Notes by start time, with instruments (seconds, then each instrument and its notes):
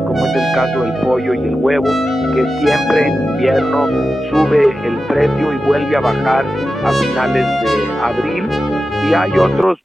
Already playing: euphonium E3 C#4
0.09 tuba C#2
0.14 trumpet F#5
0.34 trumpet G#5
0.52 tuba C2, trumpet F#5
0.72 tuba G#1, trumpet E5
0.94 tuba G#1, euphonium D#3 C4, trumpet D#5
1.16 trumpet F#5
1.36 tuba D#2
1.78 tuba G#1
1.84 trumpet E5
2.07 trumpet F#5
2.21 tuba D#2
2.25 trumpet E5
2.46 trumpet F#5
2.62 tuba C#2, euphonium E3 C#4, trumpet G#5
2.85 trumpet G#5
3.04 tuba G#1
3.26 trumpet E5
3.35 trumpet F#5
3.44 tuba G#1, euphonium D#3 C4, trumpet E5
3.52 trumpet F#5
3.60 trumpet E5
3.89 tuba C2, trumpet D#5
4.30 tuba C#2, trumpet C#5
4.45 trumpet B4
4.52 euphonium F3 C#4, trumpet A4
4.73 tuba G#1, trumpet G#4
4.93 euphonium F3 C#4
4.97 trumpet B4
5.09 trumpet A4
5.14 tuba C#2, trumpet G#4
5.27 trumpet A4
5.34 euphonium F3 C#4, trumpet G#4
5.56 tuba G#1, trumpet G#4
5.77 euphonium F3 C#4
5.98 tuba C#2, trumpet A4
6.13 trumpet G#4
6.18 euphonium F3 C#4
6.22 trumpet A4
6.34 trumpet B4
6.39 tuba G#1
6.44 trumpet A4
6.55 euphonium F3, trumpet B4
6.60 euphonium C#4
6.65 trumpet C#5
6.75 trumpet D5
6.81 tuba C#2, trumpet C#5
7.03 euphonium F3 C#4, trumpet B4
7.14 trumpet C#5
7.21 tuba C#2, trumpet F5
7.45 euphonium F3 C#4
7.63 tuba D2, trumpet C#5
7.77 trumpet B4
7.86 euphonium F#3 D4, trumpet A4
8.05 tuba A1, trumpet G#4
8.27 euphonium F#3 D4, trumpet B4
8.39 trumpet A4
8.47 tuba D2, trumpet G#4
8.59 trumpet A4
8.69 euphonium F#3 D4, trumpet G#4
8.90 tuba G#2, trumpet G#4
9.10 euphonium F#3 D4
9.31 tuba C#2, trumpet C#5
9.44 trumpet B4
9.53 euphonium F3 C#4, trumpet A4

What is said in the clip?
como es el caso del pollo y el huevo, que siempre en invierno sube el precio y vuelve a bajar a finales de abril. Y hay otros